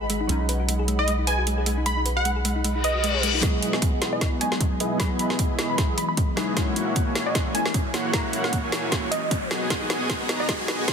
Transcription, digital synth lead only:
0.99 1.12 D#5 medium
1.27 1.42 G#5 medium
1.86 2.01 B5 medium
2.17 2.30 F#5 loud
2.84 3.23 D#5 medium
4.13 4.26 D#5 medium
4.41 4.56 G#5 loud
5.00 5.15 B5 medium
5.19 5.34 B5 medium
5.70 5.96 B5 medium
5.98 6.05 B5 medium
6.08 6.14 B5 medium
7.26 7.40 D#5 medium
7.55 7.69 G#5 medium
8.14 8.28 A#5 medium
8.44 8.58 F#5 medium
9.11 9.51 D#5 loud
10.40 10.47 D#5 medium

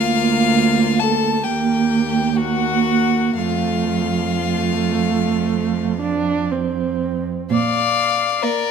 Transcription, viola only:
0.00 1.41 A#3 medium
1.44 2.34 A#3 medium
2.36 3.39 A#3 medium
3.38 4.33 A3 medium
4.44 5.96 A3 medium
6.01 6.53 D4 medium
6.51 7.50 C4 medium
8.43 8.71 A#3 medium

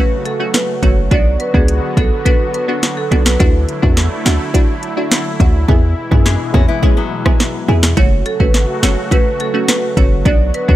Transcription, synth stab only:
0.00 0.17 A3 medium
0.00 0.17 C#4 medium
0.00 0.18 F#4 loud
0.40 0.79 A3 medium
0.40 0.79 C#4 medium
0.40 0.80 F#4 medium
0.83 1.09 A3 medium
0.83 1.09 C#4 medium
0.83 1.09 F#4 medium
1.11 1.51 B3 loud
1.11 1.51 D4 medium
1.11 1.51 F#4 loud
1.54 1.93 B3 medium
1.54 1.94 D4 medium
1.54 1.94 F#4 medium
1.97 2.23 B3 medium
1.97 2.23 D4 medium
1.97 2.24 F#4 medium
2.25 2.46 B3 medium
2.25 2.46 D4 medium
2.25 2.46 F#4 loud
2.68 3.08 B3 medium
2.68 3.08 D4 medium
2.68 3.08 F#4 medium
3.11 3.38 B3 medium
3.11 3.38 D4 medium
3.11 3.38 F#4 medium
3.40 3.79 D4 loud
3.40 3.79 E4 medium
3.40 3.79 F#4 loud
3.82 4.22 D4 medium
3.82 4.22 E4 medium
3.82 4.22 F#4 medium
4.25 4.52 D4 medium
4.25 4.52 E4 medium
4.25 4.52 F#4 medium
4.54 4.75 D4 loud
4.54 4.75 E4 medium
4.54 4.75 F#4 loud
4.97 5.36 D4 medium
4.97 5.37 E4 medium
4.97 5.37 F#4 medium
5.40 5.66 D4 medium
5.40 5.66 E4 medium
5.40 5.66 F#4 medium
5.68 6.08 B3 medium
5.68 6.08 E4 medium
5.68 6.08 G#4 loud
6.11 6.51 B3 medium
6.11 6.51 E4 medium
6.11 6.51 G#4 medium
6.54 6.80 B3 medium
6.54 6.80 E4 medium
6.54 6.81 G#4 medium
6.83 7.03 B3 medium
6.83 7.03 E4 medium
6.83 7.03 G#4 loud
7.25 7.65 B3 medium
7.25 7.65 E4 medium
7.25 7.65 G#4 medium
7.68 7.95 B3 medium
7.68 7.95 E4 medium
7.68 7.95 G#4 medium
7.97 8.36 A3 medium
7.97 8.37 C#4 medium
7.97 8.37 F#4 loud
8.40 8.79 A3 medium
8.40 8.79 C#4 medium
8.40 8.80 F#4 medium
8.83 9.09 A3 medium
8.83 9.09 C#4 medium
8.83 9.09 F#4 medium
9.11 9.32 A3 medium
9.11 9.32 C#4 medium
9.11 9.32 F#4 loud
9.54 9.94 A3 medium
9.54 9.94 C#4 medium
9.54 9.94 F#4 medium
9.97 10.23 A3 medium
9.97 10.23 C#4 medium
9.97 10.23 F#4 medium
10.25 10.65 B3 medium
10.25 10.65 D4 medium
10.25 10.65 F#4 loud
10.68 10.76 B3 medium
10.68 10.76 D4 medium
10.68 10.76 F#4 medium

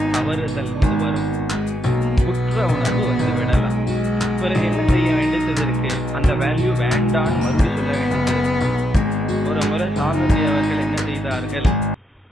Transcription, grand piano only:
0.00 0.78 G#1 loud
0.82 1.80 G#1 medium
1.84 2.65 B1 medium
2.69 3.20 A#1 medium
3.19 3.51 G#1 medium
3.53 4.51 B1 medium
4.55 4.86 A#1 loud
4.89 6.20 B1 loud
6.24 7.22 B1 medium
7.26 7.57 F#1 medium
7.59 8.06 G#1 loud
8.11 8.57 F#1 medium
8.61 8.92 B1 medium
8.95 9.92 G#1 loud
9.96 10.27 F#1 medium
10.29 11.60 G#1 loud
11.65 11.94 G#1 medium

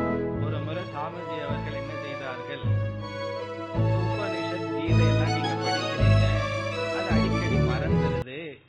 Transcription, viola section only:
0.00 0.14 B3 medium
0.00 0.14 E4 medium
0.35 1.07 C#5 medium
1.12 1.49 E5 medium
1.50 2.26 C#5 medium
2.26 2.64 B4 soft
2.63 3.00 C#5 medium
3.01 3.38 B4 medium
3.39 3.76 E5 medium
3.76 4.13 C#5 medium
4.13 4.88 A4 medium
4.88 5.25 B4 medium
5.25 5.63 A4 medium
5.62 6.75 C#5 loud
6.75 7.12 B4 medium
7.12 7.49 A4 medium
7.50 7.88 F#4 medium
7.88 8.22 G#4 medium

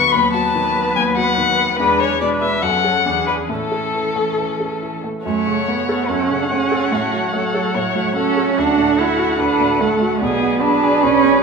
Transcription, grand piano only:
0.00 0.15 D2 soft
0.00 0.15 D3 soft
0.00 0.14 B3 soft
0.00 0.15 F#4 soft
0.13 0.94 D#2 medium
0.34 0.67 F#4 soft
0.55 0.88 D#3 soft
0.76 1.09 B3 soft
0.96 1.77 D#2 soft
1.17 1.50 F#4 soft
1.38 1.71 D#3 soft
1.58 1.79 B3 soft
1.80 2.61 E2 medium
2.00 2.34 G#4 soft
2.21 2.55 B2 soft
2.42 2.63 B3 soft
2.63 3.04 F#2 soft
2.84 3.03 A4 soft
2.84 3.04 C#5 soft
3.06 3.48 E2 soft
3.28 3.47 G#4 soft
3.28 3.48 D5 soft
3.49 4.35 A2 soft
3.72 4.07 A4 soft
3.94 4.29 E3 soft
4.16 4.51 A3 soft
4.38 4.73 E3 soft
4.60 4.95 A4 soft
4.82 5.17 E3 soft
5.04 5.25 A3 soft
5.26 6.07 F#2 soft
5.47 5.80 C#3 soft
5.68 6.01 A3 soft
5.89 6.22 A4 soft
6.10 6.89 F#2 soft
6.31 6.63 C#3 soft
6.51 6.84 A3 soft
6.72 6.92 A4 soft
6.92 7.72 A2 soft
7.13 7.46 F#3 soft
7.34 7.67 A3 soft
7.54 7.87 A4 soft
7.75 8.55 A2 soft
7.96 8.29 F#3 soft
8.17 8.50 A3 soft
8.37 8.58 A4 soft
8.58 9.37 D2 medium
8.78 9.11 A2 soft
8.99 9.31 A3 soft
9.19 9.52 F#4 soft
9.39 10.19 D2 soft
9.60 9.93 A2 soft
9.81 10.14 A3 soft
10.02 10.22 F#4 soft
10.22 11.01 B1 medium
10.42 10.75 B2 soft
10.63 10.95 B3 soft
10.83 11.16 G#4 soft
11.04 11.43 B1 soft
11.24 11.43 B2 soft

